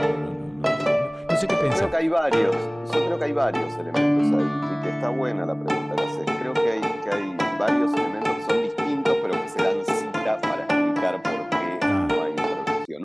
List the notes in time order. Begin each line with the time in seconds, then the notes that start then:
Already playing: D3 A#4 D5 E5 F5
0.00 A4 A#4
0.64 E5
0.80 E5
0.86 D5
1.29 E5
1.49 D5
1.70 A4
2.31 A#2 A#4
2.48 A4 A#4
2.55 A4
2.90 A#4 D5
3.54 A4
3.94 D3 D5
4.19 A3
4.40 D4
4.62 E4
4.83 A4
5.68 A4
5.98 A#4
6.27 A4
6.55 A#4
6.77 A#4
6.82 A4
7.12 F4
7.39 E4
7.68 D4
7.94 A4
8.21 A4
8.49 A#4
8.78 A4
9.05 A#4
9.33 A4
9.59 A#4
9.88 A4
10.14 F4
10.43 E4
10.69 D4
10.96 E4
11.25 F4
11.52 E4
11.81 D4
12.09 A#4
12.38 A4
12.44 A4
12.67 A4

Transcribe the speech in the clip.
No, no, no, no lo sé. No, sé qué pensar. Creo que hay varios. Yo creo que hay varios elementos ahí, que Está buena la pregunta que haces. Creo que hay, que hay varios elementos que son distintos, pero que se dan cita para explicar por qué ah. no hay intervención.